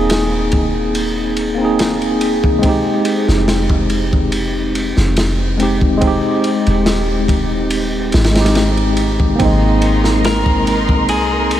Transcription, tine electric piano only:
Already playing: A#3 C4 D#4 G#4
1.55 A#3 C4
1.61 D#4 G#4
2.59 G#3 C4
2.65 D#4 G4
5.58 G#3 C4 D#4
5.63 G4
5.97 G#3 C4
6.04 D#4 G4
8.31 G#3 C4
8.38 D#4 G4
9.35 A#3 C4
9.42 G#3 D#4

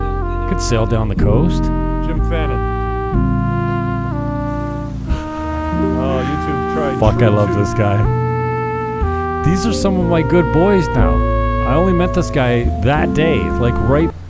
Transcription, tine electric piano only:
Already playing: G3 C4 D4 F4 G4 A4 A#4
1.17 F3 A#3
1.21 D#4 G4
3.12 D3 G3 C4
3.16 F4
5.72 F3 A#3
5.79 D#4 G4
6.74 A#3 D4 F4
9.66 A#3 D4 G4
9.72 C5
10.97 B3 F4 A4
11.02 C#5
11.99 E5
12.49 F5
12.96 G3 C4 F4 A4

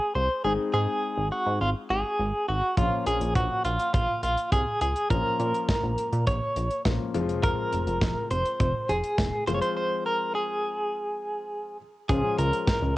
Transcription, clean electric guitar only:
Already playing: G#4
0.15 C5
0.44 G#4
0.74 G#4
1.32 F#4
1.61 F4
1.90 G#4
2.48 F#4
2.78 F4
3.07 G#4
3.36 F#4
3.65 F4
3.94 F4
4.23 F4
4.52 G#4
4.82 G#4
5.11 A#4
6.27 C#5
7.44 A#4
8.31 C5
8.89 G#4
9.47 C5
9.54 C#5
9.62 C5
9.77 C5
10.06 A#4
10.35 G#4
12.09 G#4
12.39 A#4

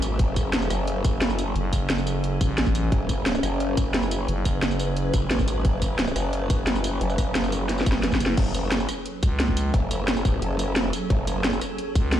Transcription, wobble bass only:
Already playing: G#1
0.19 F#1
0.70 F#1
2.92 F#1
3.43 F#1
5.14 F#1
5.31 G#1
5.65 F#1
6.16 F#1
7.01 F#1
7.86 F#1
8.37 F#1
9.74 F#1
10.25 A1
10.42 F#1
11.10 F#1

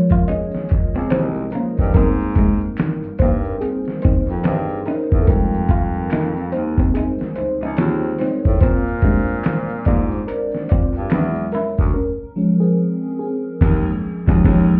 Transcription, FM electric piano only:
Already playing: F3 G#3 C#4 F4 A#4 C#5
0.28 G#4 D#5
1.11 D#4 C5
1.52 C#4 A#4
1.94 G3 A#3 C4 D#4 A#4
3.19 D#4 C5
3.61 C4 G#4
4.02 D#4 C5
4.44 D#4 C5
4.86 C#4 A#4
5.22 A4
5.28 G3 G#3 D#4 A#4
6.52 D#4 C5
6.94 C4 G#4
7.36 D#4 C5
7.78 F4 C#5
8.19 D#4 C5
8.61 F4 C5
9.03 G3 G#3 C4 D4
9.86 F4 D5
10.27 D4 A#4
10.69 F4 D5
11.11 F#3 G#3 D4 B4
11.52 C#4 A#4
11.94 C#4 A#4
12.36 F3 G#3 C#4
12.60 C4 G#4
13.19 C4 G#4
14.27 F3 G#3 C#4
14.44 F3 G#3 C#4

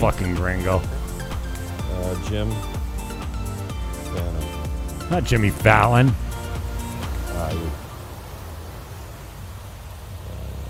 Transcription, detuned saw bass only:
Already playing: F1
0.24 F1
0.72 F1
1.20 F1
1.43 F2
1.79 G1
2.15 G1
2.62 G1
3.10 G1
3.34 G2
3.70 D2
4.05 D2
4.53 D2
5.01 D2
5.24 D2
5.60 A#1
5.96 A#1
6.43 A#1
7.03 A#1
7.27 A#1
7.51 D2

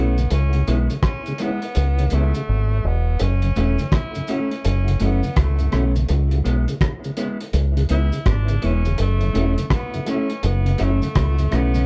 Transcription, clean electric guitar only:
Already playing: A3 C#4 E4
0.67 G#3 B3 E4
1.40 G#3 B3 E4
1.63 muted clean electric guitar stroke
2.11 G#3 B3 E4
3.56 A3 C#4 E4
4.28 A3 C#4 E4
4.51 muted clean electric guitar stroke
5.00 A3 C#4 E4
5.72 A3 C#4 E4
6.44 G#3 B3 E4
7.17 G#3 B3 E4
7.41 muted clean electric guitar stroke
7.90 G#3 B3 E4
8.62 G#3 B3 E4
9.33 A3 C#4 E4
10.07 A3 C#4 E4
10.30 muted clean electric guitar stroke
10.78 A3 C#4 E4
11.51 A3 C#4 E4
11.74 A3 C#4 E4

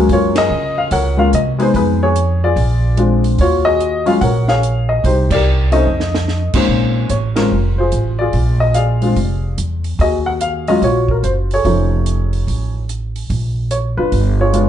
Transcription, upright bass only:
0.09 F#2
0.50 C#3
0.91 C#2
1.33 C3
1.74 F2
2.56 A#1
3.39 D#2
4.21 A#1
5.04 C2
5.86 F2
6.54 muted upright bass stroke
6.69 A#1
7.10 A1
7.52 F1
7.92 A1
8.34 A#1
9.16 F1
9.58 E2
9.99 D#2
10.82 A#1
11.23 F#1
11.65 F1
12.48 A1
13.30 A#1
13.97 F#1
14.12 G1

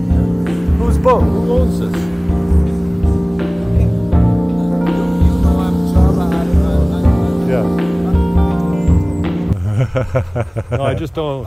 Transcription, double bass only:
0.12 A1
0.69 C2
0.85 D2
1.21 D#2
2.30 D2
2.52 D2
2.91 G1
3.04 G1
3.64 A1
3.77 A1
4.14 A#1
5.22 C2
5.97 D2
6.55 C2
6.70 D2
7.06 D#2
8.89 F2
9.49 D#2

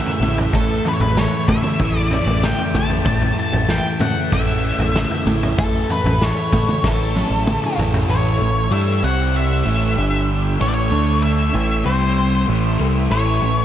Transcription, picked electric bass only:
0.20 A1
0.53 A1
1.00 A1
1.48 A2
1.80 A1
2.26 A1
2.74 A1
3.06 A1
3.53 A1
4.00 A2
4.32 A1
4.78 A1
5.26 A1
5.58 A1
6.04 A1
6.53 A2
6.84 A1
7.30 A1
7.78 A1
8.08 A1
8.41 A1
8.71 G2
9.03 C2
9.66 A1
9.97 G1
10.61 A1
10.92 D2
11.54 A1
11.86 C2
12.48 A1
12.80 C2
13.10 A1
13.42 A1

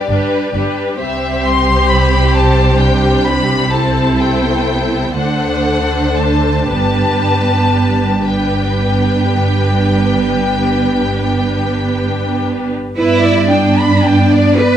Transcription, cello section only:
0.10 G2
0.55 G2
1.01 C3
5.17 D3
6.69 G2
12.99 E4
13.51 D4
14.60 B4

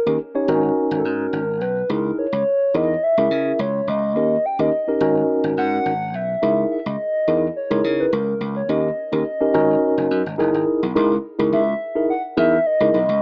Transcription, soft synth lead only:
Already playing: A#4
0.98 A4
1.05 A#4
1.62 B4
1.90 A#4
2.19 C#5
2.76 D#5
3.03 E5
3.61 C#5
3.89 D#5
4.46 G5
4.60 D#5
5.58 F#5
6.15 E5
6.72 E5
6.87 D#5
7.56 C#5
8.00 B4
8.13 A#4
8.57 C#5
8.70 D#5
11.53 E5
12.10 F#5
12.38 E5
12.66 D#5
12.95 D#5

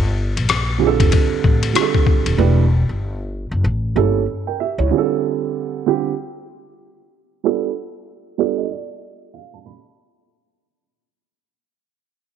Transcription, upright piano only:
0.78 D3 G3 C4 F4 G#4
0.87 A4
1.73 D3 G3 C4 F4 G#4
1.81 A4
2.37 E3 A3 D4 G4 B4
3.95 G3 A#3 C#4 E4 A4
4.47 A#4 G5
4.60 G4 E5
4.79 E4 C#5
4.90 D3 G3 C4 F4 G#4
4.98 A4
5.86 D3 G3 C4 F4 G4
7.44 G3 B3 D4 F4 A4
8.38 G3 B3 D4 F4 A4 D5
8.58 D#5
8.70 D5
9.34 F5
9.54 A5
9.66 B5

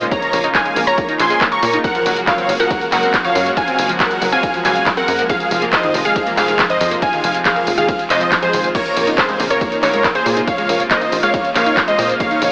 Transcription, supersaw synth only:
0.12 C#5 A#5
0.55 F5 G#5
0.87 C#5 A#5
1.19 G#5 C6
1.52 A#5 C#6
1.84 A#4 F#5
2.27 C#5 F5
2.60 A#4 F#5
2.92 A#4 F#5
3.25 C#5 F5
3.57 F5 G#5
4.00 A#4 F#5
4.32 F5 G#5
4.65 F5 G#5
4.97 A#4 F#5
5.29 G#4 F5
5.73 C5 D#5
6.05 G#4 F5
6.37 G#4 F5
6.70 C5 D#5
7.02 F5 G#5
7.45 G#4 F5
7.78 G#4 F5
8.10 C5 D#5
8.42 G#4 C5
8.75 A#4 C#5
9.18 G#4 C5
9.50 A#4 C#5
9.83 A#4 C#5
10.15 G#4 C5
10.47 C#5 F5
10.91 C5 D#5
11.23 C#5 F5
11.55 C#5 F5
11.88 C5 D#5
12.20 C#5 F5

